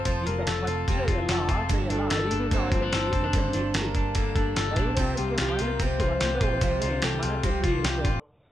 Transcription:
<<
  \new Staff \with { instrumentName = "Soft synth lead" } { \time 4/4 \key g \dorian \tempo 4 = 146 c''8 bes'8 a'4 g'8 f'4 r8 | r8 a'8 a'4 c''4 c''4 | c''4 bes'4 a'8 a'4 r8 | r8 g'8 g'8 bes'8 c''4. c''8~ |
c''4 a'4 g'8 f'4 r8 | }
  \new Staff \with { instrumentName = "Clean electric guitar" } { \time 4/4 \key g \dorian <f c' f' a'>8 f'8 a'8 f'8 c'8 f'8 a'8 f'8 | g,8 d'8 a'8 d'8 bes8 c'16 d'16 a'8 c'16 d'16 | g,8 d'4 d'8 bes8 d'8 a'8 d'8 | c8 f'8 f'16 g'16 f'8 c'8 f'8 g'8 f'8 |
c8 f'8 g'8 f'8 c'8 f'8 g'8 f'8 | }
  \new Staff \with { instrumentName = "Steel-string acoustic guitar" } { \time 4/4 \key g \dorian <f c' f' a'>8 <c' f' a'>8 <f c' f' a'>8 <c' f' a'>8 <f c' f' a'>8 <c' f' a'>8 <f c' f' a'>8 <c' f' a'>8 | <g, d g bes d' a'>8 <g bes d' a'>8 <g bes d' a'>8 <g bes d' a'>8 <g, d g bes d' a'>8 <g bes d' a'>8 <g bes d' a'>8 <g bes d' a'>8 | <g, d g bes d' a'>8 <g bes d' a'>8 <g bes d' a'>8 <g bes d' a'>8 <g, d g bes d' a'>8 <g bes d' a'>8 <g bes d' a'>8 <g bes d' a'>8 | <c f c' f' g'>8 <c' f' g'>8 <f c' f' g'>8 <c' f' g'>8 <c f c' f' g'>8 <c' f' g'>8 <f c' f' g'>8 <c' f' g'>8 |
<c f c' f' g'>8 <c' f' g'>8 <f c' f' g'>8 <c' f' g'>8 <c f c' f' g'>8 <c' f' g'>8 <f c' f' g'>8 <c' f' g'>8 | }
  \new Staff \with { instrumentName = "Picked electric bass" } { \clef bass \time 4/4 \key g \dorian f,,8 f,,8 f,,8 f,,8 f,,8 f,,8 f,,8 f,,8 | g,,8 g,,8 g,,8 g,,8 g,,8 g,,8 g,,8 f,,8 | g,,8 g,,8 g,,8 g,,8 g,,8 g,,8 g,,8 bes,,8 | c,8 c,8 c,8 c,8 c,8 c,8 c,8 bes,,8 |
c,8 c,8 c,8 c,8 c,8 c,8 c,8 a,,8 | }
  \new DrumStaff \with { instrumentName = "Drums" } \drummode { \time 4/4 <hh bd>8 hh8 <hh sn>8 hh8 <hh bd>8 <hh bd>8 <hh sn>8 <hh bd>8 | <hh bd>8 hh8 <hh sn>8 hh8 <hh bd>8 <hh bd>8 <hh sn>8 <hh bd>8 | <hh bd>8 hh8 <hh sn>8 <hh bd>8 <hh bd>8 <hh bd>8 <hh sn>8 <hh bd>8 | <hh bd>8 hh8 <hh sn>8 hh8 <hh bd>8 <hh bd>8 <hh sn>8 <hh bd>8 |
<hh bd>8 hh8 <hh sn>8 hh8 <hh bd>8 <hh bd>8 <hh sn>8 <hh bd>8 | }
>>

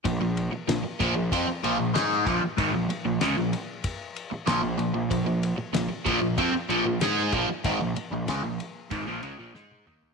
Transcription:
<<
  \new Staff \with { instrumentName = "Overdriven electric guitar" } { \clef bass \time 4/4 \key c \minor \tempo 4 = 95 <bes, f>16 <bes, f>8 r16 <bes, f>16 r16 <bes, f>16 <bes, f>16 <f c'>16 r16 <bes, f>16 <bes, f>16 <aes ees' aes'>8 <bes, f>16 r16 | <aes, ees>16 <bes, f>16 r16 <bes, f>16 <des aes>16 <bes, f>16 r4. <bes, f>16 <bes, f>16 <bes, f>16 <bes, f>16 | <bes, f>16 <bes, f>8 r16 <bes, f>16 r16 <bes, f>16 <bes, f>16 <f c'>16 r16 <bes, f>16 <bes, f>16 <aes ees' aes'>8 <bes, f>16 r16 | <aes, ees>16 <bes, f>16 r16 <bes, f>16 <des aes>16 <bes, f>16 r8 <aes, ees>16 <bes, f>16 <des aes>16 <bes, f>16 <aes ees' aes'>8 <ees bes ees'>8 | }
  \new Staff \with { instrumentName = "Picked electric bass" } { \clef bass \time 4/4 \key c \minor bes,,16 bes,,8 r16 bes,,16 r16 bes,,16 bes,,16 f,16 r16 bes,,16 bes,,16 aes,8 bes,,16 r16 | aes,,16 bes,,16 r16 bes,,16 des,16 bes,,16 r4. bes,,16 bes,,16 bes,,16 bes,,16 | bes,,16 bes,,8 r16 bes,,16 r16 bes,,16 bes,,16 f,16 r16 bes,,16 bes,,16 aes,8 bes,,16 r16 | aes,,16 bes,,16 r16 bes,,16 des,16 bes,,16 r8 aes,,16 bes,,16 des,16 bes,,16 aes,8 ees,8 | }
  \new DrumStaff \with { instrumentName = "Drums" } \drummode { \time 4/4 <bd cymr>8 cymr8 <cymr sn>8 <bd cymr sn>8 <bd cymr>8 cymr8 <cymr sn>16 sn16 <bd cymr>8 | <bd cymr>8 cymr8 <cymr sn>8 cymr8 <bd cymr>8 cymr8 <cymr sn>8 cymr8 | <bd cymr>8 cymr8 <cymr sn>8 <bd cymr>8 <bd cymr>8 cymr8 <cymr sn>16 sn16 <bd cymr>8 | <bd cymr>8 cymr8 <cymr sn>8 cymr8 <bd cymr>8 cymr8 sn16 tommh16 toml16 tomfh16 | }
>>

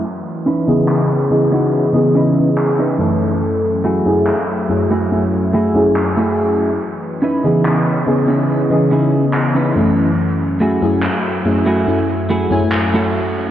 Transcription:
<<
  \new Staff \with { instrumentName = "Analog synth pad" } { \time 4/4 \key fis \dorian \tempo 4 = 71 <e cis' b' dis''>1 | <fis a e'' gis''>1 | <e cis' b' dis''>1 | <fis a e'' gis''>1 | }
  \new Staff \with { instrumentName = "Clean electric guitar" } { \time 4/4 \key fis \dorian r8 <cis' dis' e' b'>8 r8. <cis' dis' e' fis'>16 r8 <cis' dis' e' b'>8 r16 <cis' dis' e' b'>8. | r8 <a e' fis' gis'>8 r8. <a e' fis' gis'>16 r8 <a e' fis' gis'>8 r16 <a e' fis' gis'>8. | r8 <cis' dis' e' b'>8 r8. <cis' dis' e' gis'>16 r8 <cis' dis' e' gis'>8 r16 <cis' dis' e' b'>8. | r8 <a e' fis' gis'>8 r8. <a e' fis' gis'>16 r8 <a e' fis' gis'>8 r16 <a e' fis' a'>8. | }
  \new Staff \with { instrumentName = "FM electric piano" } { \time 4/4 \key fis \dorian r8. <cis e b gis' dis''>8. <cis e b gis' dis''>8. <cis e b gis' dis''>4~ <cis e b gis' dis''>16 <fis, e a cis' a'>8~ | <fis, e a cis' a'>8. <fis, a cis' e' gis'>16 r8 <fis, a cis' e' gis'>8 <fis, a cis' e'>8. <fis, a cis' e' gis'>4~ <fis, a cis' e' gis'>16 | r8. <cis e b gis' dis''>8. <cis e b gis' dis''>8. <cis e b gis' dis''>4~ <cis e b gis' dis''>16 <fis, e a cis'>8~ | <fis, e a cis'>8. <fis, a cis' e' gis'>16 r8 <fis, a cis' e' gis'>8 <fis, a cis' e'>8. <fis, a cis' e' gis''>4~ <fis, a cis' e' gis''>16 | }
  \new DrumStaff \with { instrumentName = "Drums" } \drummode { \time 4/4 r4 hc4 r4 hc4 | r4 hc4 r4 hc4 | r4 hc4 r4 hc4 | r4 hc4 r4 hc4 | }
>>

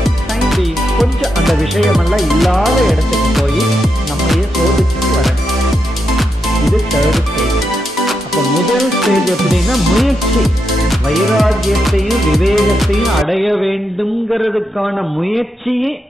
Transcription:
<<
  \new Staff \with { instrumentName = "Digital synth lead" } { \time 4/4 \key a \minor \tempo 4 = 127 b''8 r16 b''8 r16 b''4 r16 d'''16 a''8 r16 d'''16 | c'''8 r16 c'''8 r16 c'''4 c'''8 r16 d'''8. | c'''8 r16 c'''8 r16 c'''4 c'''8 r16 d'''8. | c'''8 r16 c'''8 r16 c'''4 c'''8 r16 d'''8. |
b''8 r16 b''8 r16 b''4 r16 d'''16 a''8 r16 d'''16 | c'''8 r16 c'''8 r16 c'''4 c'''8 r16 d'''8. | c'''8 r16 c'''8 r16 c'''4 c'''8 r16 d'''8. | }
  \new Staff \with { instrumentName = "Supersaw synth" } { \time 4/4 \key a \minor <g d' g'>8 r16 <g b d' g' b'>8 r16 <g b d' g' b'>4 r16 <g b d' g' d''>16 r8. <g b d' g' d''>16 | <a c' e' a' c''>8 r16 <a c' e' a' c''>8 r16 <a c' e' a' c''>4 <a c' e' a' c''>8 r16 <a c' e' a' d''>8. | <g c' e' c''>8 r16 <g c' e' g' c''>8 r16 <g c' e' g' c''>4 <g c' e' g' c''>8 r16 <g c' e' g' d''>8. | e'8 r16 <a c' e' a' c''>8 r16 <a c' e' a' c''>4 <a c' e' a' c''>8 r16 <a c' e' a' d''>8. |
<g b d' g' b'>8 r16 <g b d' g' b'>8 r16 <g b d' g' b'>4 r16 <g b d' g' d''>16 <g b d' g' a'>8 r16 <g b d' g' d''>16 | <a e' a'>8 r16 <a c' e' a' c''>8 r16 <a c' e' a' c''>4 <a c' e' a' c''>8 r16 <a c' e' a' d''>8. | e'8 r16 <g c' e' g' c''>8 r16 <g c' e' g' c''>4 <g c' e' g' c''>8 r16 <g c' e' g' d''>8. | }
  \new Staff \with { instrumentName = "Detuned saw bass" } { \clef bass \time 4/4 \key a \minor g,,8. g,,8. g,,4~ g,,16 g,,16 g,8. g,16 | a,,8. a,,8. a,,4 a,,8. a,8. | c,8. c,8. c,4 c,8. c,8. | a,,8. a,,8. a,,4 a,,8. a,,8. |
r1 | a,,8. a,,8. a,,4 a,,8. a,8. | c,8. c,8. c,4 c,8. c,8. | }
  \new DrumStaff \with { instrumentName = "Drums" } \drummode { \time 4/4 <hh bd>16 hh16 hho16 hh16 <hc hh bd>16 hh16 hho16 hh16 <hh bd>16 hh16 hho16 hh16 <hc hh bd>16 hh16 hho16 hh16 | <hh bd>16 hh16 <hho cymr>16 hh16 <hc hh bd>16 hh16 <hho cymr>16 hh16 <hh bd>16 hh16 <hho cymr>16 hh16 <hc hh bd>16 hh16 <hho cymr>16 hh16 | <hh bd>16 hh16 <hho cymr>16 hh16 <hc hh bd>16 hh16 <hho cymr>16 hh16 <hh bd>16 hh16 <hho cymr>16 hh16 <hc hh bd>16 hh16 <hho cymr>16 hh16 | <hh bd>16 hh16 <hho cymr>16 hh16 <hc hh bd>16 hh16 <hho cymr>16 hh16 <hh bd>16 hh16 <hho cymr>16 hh16 <hc hh bd>16 hh16 <hho cymr>16 hh16 |
hh16 hh16 <hho cymr>16 hho16 <hc hh>16 hh16 <hho cymr>16 hh16 hh16 hh16 <hho cymr>16 hh16 <hc hh tommh>16 <hh tommh>16 <hho cymr>16 <hh toml>16 | <cymc hh bd>16 hh16 <hho cymr>16 hh16 <hc hh bd>16 hh16 <hho cymr>16 hh16 <hh bd>16 hh16 <hho cymr>16 hh16 <hc hh bd>16 hh16 <hho cymr>16 hh16 | <hh bd>16 hh16 <hho cymr>16 hh16 <hc hh bd>16 hh16 <hho cymr>16 hh16 <hh bd>16 hh16 <hho cymr>16 hh16 <hc hh bd>16 hh16 <hho cymr>16 hh16 | }
>>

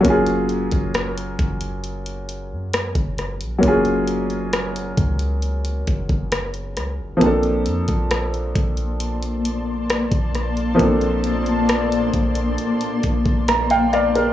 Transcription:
<<
  \new Staff \with { instrumentName = "Ambient pad" } { \time 4/4 \key bes \major \tempo 4 = 67 r1 | r1 | <bes d'' a'' c'''>1~ | <bes d'' a'' c'''>1 | }
  \new Staff \with { instrumentName = "Grand piano" } { \time 4/4 \key bes \major << { r1 | r1 | r1 | r2. bes''16 <f'' g''>16 <d'' f''>16 bes'16 | } \\ { <ges bes des' f' aes'>1 | <ges bes des' f' aes'>1 | <f bes c' d' a'>1 | <f bes c' d' a'>1 | } >> }
  \new Staff \with { instrumentName = "808-style bass" } { \clef bass \time 4/4 \key bes \major ges,,8. ges,,8. ges,,4~ ges,,16 ges,8 ges,,8 bes,,16 | ges,,4. des,4 ges,,16 ges,,8. des,16 ges,,16 | bes,,8 f,16 bes,,8. bes,,4.~ bes,,16 bes,,8. | bes,,4. bes,,8 r8 bes,,16 bes,,4~ bes,,16 | }
  \new DrumStaff \with { instrumentName = "Drums" } \drummode { \time 4/4 <hh bd>16 hh16 hh16 <hh bd>16 <hh ss>16 hh16 <hh bd>16 hh16 hh16 hh16 hh8 <hh ss>16 <hh bd>16 <hh ss>16 hh16 | <hh bd>16 hh16 hh16 hh16 <hh ss>16 hh16 <hh bd>16 hh16 hh16 hh16 <hh bd>16 bd16 <hh ss>16 hh16 <hh ss>8 | <hh bd>16 hh16 hh16 <hh bd>16 <hh ss>16 hh16 <hh bd>16 hh16 hh16 hh16 hh8 <hh ss>16 <hh bd>16 <hh ss>16 hh16 | <hh bd>16 hh16 hh16 hh16 <hh ss>16 hh16 <hh bd>16 hh16 hh16 hh16 <hh bd>16 bd16 <hh ss>16 hh16 <hh ss>16 hh16 | }
>>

